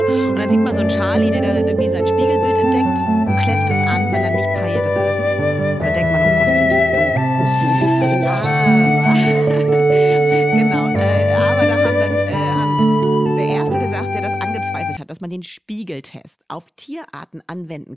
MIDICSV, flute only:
0, 0, Header, 1, 2, 480
1, 0, Start_track
1, 0, Key_signature, 1, "major"
1, 0, Tempo, 863309
1, 386, Time_signature, 6, 3, 24, 8
1, 1347, Tempo, 846262
1, 3267, Tempo, 891530
1, 4227, Tempo, 837989
1, 6147, Tempo, 930233
1, 8224, End_track
2, 0, Start_track
2, 0, Title_t, "Flute"
2, 0, Program_c, 0, 73
2, 0, Note_on_c, 0, 72, 82
2, 389, Note_off_c, 0, 72, 0
2, 393, Note_on_c, 0, 74, 89
2, 949, Note_off_c, 0, 74, 0
2, 1111, Note_on_c, 0, 81, 97
2, 1805, Note_off_c, 0, 81, 0
2, 1825, Note_on_c, 0, 79, 109
2, 2074, Note_on_c, 0, 78, 100
2, 2083, Note_off_c, 0, 79, 0
2, 2320, Note_on_c, 0, 76, 86
2, 2328, Note_off_c, 0, 78, 0
2, 2553, Note_on_c, 0, 74, 99
2, 2562, Note_off_c, 0, 76, 0
2, 3266, Note_off_c, 0, 74, 0
2, 3270, Note_on_c, 0, 76, 118
2, 4000, Note_on_c, 0, 81, 120
2, 4008, Note_off_c, 0, 76, 0
2, 4470, Note_on_c, 0, 79, 102
2, 4478, Note_off_c, 0, 81, 0
2, 4707, Note_off_c, 0, 79, 0
2, 4713, Note_on_c, 0, 78, 117
2, 5262, Note_off_c, 0, 78, 0
2, 5432, Note_on_c, 0, 78, 110
2, 6152, Note_on_c, 0, 74, 114
2, 6160, Note_off_c, 0, 78, 0
2, 6858, Note_off_c, 0, 74, 0
2, 6861, Note_on_c, 0, 83, 109
2, 7341, Note_on_c, 0, 81, 90
2, 7349, Note_off_c, 0, 83, 0
2, 7580, Note_off_c, 0, 81, 0
2, 7583, Note_on_c, 0, 79, 95
2, 8224, Note_off_c, 0, 79, 0
2, 8224, End_track
0, 0, End_of_file